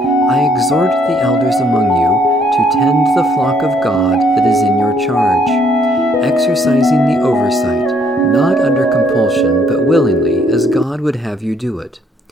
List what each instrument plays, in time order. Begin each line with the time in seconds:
Already playing: steel tongue drum E5 G#5
0.04 steel tongue drum C#4, bansuri F#5
0.22 steel tongue drum A5
0.38 steel tongue drum G#5
0.55 steel tongue drum F#5
0.71 steel tongue drum C#5, bansuri E5
0.89 steel tongue drum E5
1.06 steel tongue drum C#5
1.24 steel tongue drum C#4
1.37 steel tongue drum E5, bansuri F#5
1.57 steel tongue drum F#5
1.73 steel tongue drum G#4
1.90 steel tongue drum A5
2.07 steel tongue drum G#5
2.25 steel tongue drum G#4
2.41 steel tongue drum F#5, bansuri G#5
2.59 steel tongue drum A5
2.74 steel tongue drum C#4, bansuri G#5
2.78 bansuri F#5
3.10 steel tongue drum G#5
3.26 steel tongue drum F#5
3.43 steel tongue drum C#5, bansuri E5
3.60 steel tongue drum E5
3.78 steel tongue drum C#5
3.95 steel tongue drum C#4
4.12 steel tongue drum E5, bansuri G#5
4.17 bansuri F#5
4.45 steel tongue drum G#4
4.80 steel tongue drum G#5
4.96 steel tongue drum G#4
5.14 steel tongue drum F#5, bansuri G#5
5.30 steel tongue drum A5
5.47 steel tongue drum B3, bansuri E5
5.63 steel tongue drum G#5
5.97 steel tongue drum E4
6.14 steel tongue drum B4, bansuri D#5
6.31 steel tongue drum D#5
6.48 steel tongue drum B4
6.65 steel tongue drum B3
6.81 bansuri E5, steel tongue drum F#5
6.99 steel tongue drum E5
7.16 steel tongue drum F#4
7.33 bansuri D#5, steel tongue drum G#5
7.67 steel tongue drum F#4
7.83 bansuri C#5, steel tongue drum E5
8.01 steel tongue drum G#5
8.17 steel tongue drum C#4
8.34 steel tongue drum C#5
8.42 steel tongue drum E5
8.51 steel tongue drum D#5
8.59 steel tongue drum C#5
8.68 steel tongue drum B4
8.75 steel tongue drum C#5
8.84 steel tongue drum C#5 D#5
8.93 steel tongue drum C#5
9.02 steel tongue drum B4
9.11 steel tongue drum A4
9.19 steel tongue drum C#5
9.27 steel tongue drum B4
9.36 steel tongue drum C#4 A4
9.44 steel tongue drum B4
9.53 steel tongue drum A4
9.62 steel tongue drum G#4
9.71 steel tongue drum A4
9.79 steel tongue drum G#4
9.87 steel tongue drum F#4 G#4
9.96 steel tongue drum E4
10.05 steel tongue drum F#4
10.13 steel tongue drum G#4
10.22 steel tongue drum F#4
10.31 steel tongue drum E4
10.40 steel tongue drum D#4 G#4
10.48 steel tongue drum E4
10.56 steel tongue drum F#4
10.66 steel tongue drum E4
10.74 steel tongue drum D#4